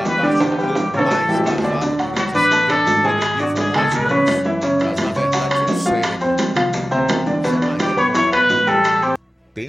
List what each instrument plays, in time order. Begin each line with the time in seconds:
Already playing: grand piano G3 F#4 G4
0.05 fingered electric bass E2, trumpet B4, high bongo, low bongo, high conga, low timbale, maracas
0.23 grand piano D3 D4 D5, trumpet G4, high bongo, high conga, maracas
0.40 high bongo, high timbale, maracas
0.52 high timbale
0.58 grand piano G3 G4 B4, high bongo, high conga, maracas
0.63 high timbale
0.75 high bongo, high conga, high timbale, maracas
0.93 fingered electric bass A1, grand piano C#3 C#4 C#5, trumpet A4, high conga, low conga, maracas
0.99 high timbale
1.11 high bongo, high conga, low timbale, maracas
1.28 grand piano E3 E4 G4, high bongo, high conga, maracas
1.34 low timbale
1.46 fingered electric bass D2, high bongo, low bongo, low conga, low timbale, maracas
1.58 low timbale
1.64 grand piano D3 D4 D5, high bongo, low conga, maracas
1.70 low timbale
1.81 grand piano D3 D4 D5, high bongo, high conga, maracas
1.99 grand piano F#3 F#4 F#5, high bongo, high conga, high timbale, maracas
2.16 trumpet F#4, high bongo, high conga, high timbale, low timbale, maracas
2.33 fingered electric bass A1, grand piano D4 D5 D6, trumpet B4, high conga, maracas
2.51 grand piano A3 A4 A5, high bongo, high conga, high timbale, maracas
2.69 grand piano D4 D5 D6, trumpet A4, high bongo, high conga, high timbale, maracas
2.86 fingered electric bass G#1, high bongo, low bongo, high conga, low timbale, maracas
3.04 grand piano G#3 G#4 G#5, trumpet G#4, high bongo, high conga, maracas
3.21 high bongo, high conga, high timbale, maracas
3.39 grand piano D4 D5 D6, trumpet F#4, high bongo, high conga, maracas
3.56 trumpet G#4, high bongo, high conga, high timbale, low timbale, maracas
3.74 fingered electric bass C#2, grand piano G#3 G#4 G#5, trumpet A4, high conga, low conga, high timbale, maracas
3.91 trumpet B4, high bongo, high conga, low conga, maracas
4.09 fingered electric bass F2, grand piano C#3 C#4 C#5, high bongo, high conga, maracas
4.27 fingered electric bass F#2, high bongo, low bongo, high conga, high timbale, low timbale, maracas
4.44 grand piano E3 E4 E5, high bongo, high conga, maracas
4.62 grand piano C#3 C#4 C#5, high bongo, high conga, maracas
4.79 grand piano E3 E4 E5, high bongo, high conga, high timbale, maracas
4.97 high bongo, high conga, high timbale, low timbale, maracas
5.14 fingered electric bass C#2, grand piano C#4 C#5 C#6, high conga, maracas
5.32 grand piano F#3 F#4 F#5, high bongo, high conga, high timbale, maracas
5.50 grand piano C#4 C#5 C#6, high bongo, high conga, high timbale, maracas
5.67 fingered electric bass F2, high bongo, low bongo, high conga, low timbale, maracas
5.85 grand piano F3 F4 F5, high bongo, high conga, maracas
6.03 high bongo, high conga, high timbale, maracas
6.21 grand piano C4 C5 C6, high bongo, high conga, maracas
6.38 high bongo, high conga, high timbale, low timbale, maracas
6.55 fingered electric bass C2, grand piano F3 F4 F5, high conga, low conga, high timbale, maracas
6.73 high bongo, high conga, low conga, maracas
6.91 fingered electric bass D2, grand piano C3 C4 C5, high bongo, high conga, maracas
7.08 fingered electric bass E2, high bongo, low bongo, high conga, high timbale, low timbale, maracas
7.26 grand piano D3 D4 D5, high bongo, high conga, maracas
7.44 grand piano B2 B3 B4, high bongo, high conga, maracas
7.62 grand piano D3 D4 D5, high bongo, high conga, high timbale, maracas
7.79 trumpet G4, high bongo, high conga, high timbale, low timbale, maracas
7.97 fingered electric bass B1, grand piano B3 B4 B5, trumpet C#5, high conga, maracas
8.14 grand piano E3 E4 E5, trumpet C#5, high bongo, high conga, high timbale, maracas
8.32 grand piano B3 B4 B5, trumpet B4, high bongo, high conga, high timbale, maracas
8.50 fingered electric bass A1, high bongo, low bongo, high conga, low timbale, maracas
8.67 grand piano G3 G4 G5, trumpet A4, high bongo, high conga, maracas
8.84 high bongo, high timbale, maracas
9.02 grand piano C4 C5 C6, trumpet G4, high bongo, high conga, maracas